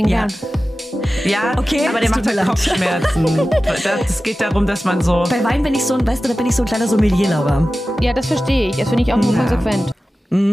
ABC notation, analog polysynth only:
X:1
M:4/4
L:1/16
Q:"Swing 16ths" 1/4=121
K:C
V:1 name="Analog polysynth"
z6 z [G,CDEB]4 [G,CDEB] z [G,CDEB] [G,CDEB] z | z6 z [_A,CFGc]2 z [A,CFGc] [A,CFGc] [A,CFG] [A,CFGc] z [A,CFGc] | z6 z [G,CDEB]4 [G,CDEB] z [G,CDEB] [A,CEGB] z | z6 z [A,CEGB]2 z [A,CEGB] [A,CEGB] [A,CE] [A,CEGB] z [A,CEGB] |
z6 z [G,CDEB]4 [G,CDEB] z [G,CDEB] [G,CDEB] z |]